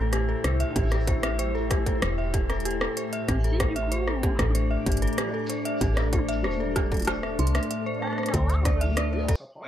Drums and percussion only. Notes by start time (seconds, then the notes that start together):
0.13 cross-stick, closed hi-hat
0.44 cross-stick, closed hi-hat
0.60 closed hi-hat
0.76 kick, closed hi-hat
0.92 cross-stick, closed hi-hat
1.07 kick, closed hi-hat
1.23 cross-stick, closed hi-hat
1.39 closed hi-hat
1.71 kick, cross-stick, closed hi-hat
1.86 kick, closed hi-hat
2.02 cross-stick, closed hi-hat
2.34 kick, closed hi-hat
2.50 cross-stick, closed hi-hat
2.60 closed hi-hat
2.65 closed hi-hat
2.71 closed hi-hat
2.81 cross-stick
2.97 closed hi-hat
3.13 closed hi-hat
3.29 kick, cross-stick, closed hi-hat
3.44 closed hi-hat
3.60 kick, cross-stick, closed hi-hat
3.76 closed hi-hat
3.92 closed hi-hat
4.08 cross-stick
4.23 kick, closed hi-hat
4.39 kick, cross-stick, closed hi-hat
4.55 closed hi-hat
4.86 kick, closed hi-hat
4.92 closed hi-hat
4.97 closed hi-hat
5.02 closed hi-hat
5.07 closed hi-hat
5.13 closed hi-hat
5.18 cross-stick, closed hi-hat
5.50 closed hi-hat
5.65 closed hi-hat
5.81 kick, closed hi-hat
5.97 cross-stick, closed hi-hat
6.13 kick, closed hi-hat
6.29 closed hi-hat
6.44 cross-stick
6.76 kick, cross-stick, closed hi-hat
6.92 kick, closed hi-hat
6.94 closed hi-hat
6.97 closed hi-hat
7.00 closed hi-hat
7.02 closed hi-hat
7.05 cross-stick, closed hi-hat
7.07 closed hi-hat
7.23 cross-stick
7.39 closed hi-hat
7.47 closed hi-hat
7.55 cross-stick, closed hi-hat
7.63 closed hi-hat
7.71 closed hi-hat
8.02 cross-stick
8.07 cross-stick
8.13 cross-stick
8.18 cross-stick
8.23 cross-stick, closed hi-hat
8.29 cross-stick
8.34 kick, closed hi-hat
8.50 closed hi-hat
8.65 kick, cross-stick, closed hi-hat
8.81 closed hi-hat
8.97 cross-stick, closed hi-hat
9.29 kick, closed hi-hat